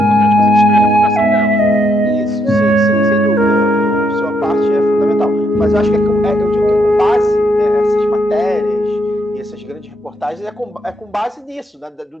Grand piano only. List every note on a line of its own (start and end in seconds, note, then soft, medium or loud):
0.00 0.35 G#2 soft
0.38 0.73 G#3 soft
0.38 0.73 B3 soft
0.38 0.73 D#4 soft
0.79 1.15 G#3 soft
0.79 1.15 B3 soft
0.79 1.15 D#4 soft
1.19 1.57 G#3 soft
1.19 1.58 B3 soft
1.19 1.58 D#4 soft
1.62 2.00 G#3 soft
1.62 2.00 B3 soft
1.62 2.00 D#4 soft
2.04 2.43 G#3 soft
2.04 2.43 B3 soft
2.04 2.43 D#4 soft
2.48 2.91 G#2 soft
2.91 3.35 G#3 soft
2.91 3.35 C#4 soft
2.91 3.35 E4 soft
3.40 3.85 G#3 soft
3.40 3.85 C#4 soft
3.40 3.85 E4 soft
3.90 4.38 G#3 soft
3.90 4.38 C#4 soft
3.90 4.38 E4 soft
4.42 4.93 G#3 soft
4.42 4.94 C#4 soft
4.42 4.94 E4 soft
4.98 5.48 G#3 soft
4.98 5.48 C#4 soft
4.98 5.48 E4 soft
5.54 9.48 G#1 soft
5.54 9.47 D#2 soft
6.58 10.09 G#4 soft
6.58 10.10 B4 soft
6.58 10.10 D#5 soft